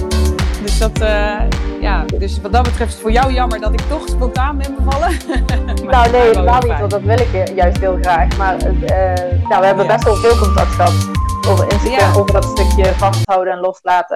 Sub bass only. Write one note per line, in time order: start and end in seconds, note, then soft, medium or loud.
0.11 0.30 D2 loud
0.68 0.86 G#1 loud
0.96 1.24 G1 loud
1.39 1.67 G1 medium
1.81 2.00 G1 medium
2.09 2.37 D2 medium
2.52 2.89 D2 medium
3.08 3.18 G1 medium
3.23 3.50 A1 loud
3.65 3.93 A1 medium
4.08 4.26 A1 medium
4.36 4.64 C2 medium
4.78 5.15 C2 medium
5.35 5.44 A1 medium
5.49 5.77 C2 loud
5.91 6.19 C2 medium
6.34 6.52 C2 medium
6.62 6.90 G2 medium
7.05 7.42 G2 medium
7.61 7.71 C2 medium
7.75 8.03 A#1 loud
8.18 8.46 A#1 medium
8.60 8.79 A#1 medium
8.89 9.16 F2 loud
9.31 9.40 F2 medium
10.02 10.20 G2 loud
10.30 10.58 D2 medium
10.73 11.01 G2 medium
11.15 11.34 F2 loud
11.43 11.62 G2 loud
12.00 12.19 G2 loud
12.28 12.47 A2 loud
12.57 12.85 C2 medium
12.99 13.25 A2 medium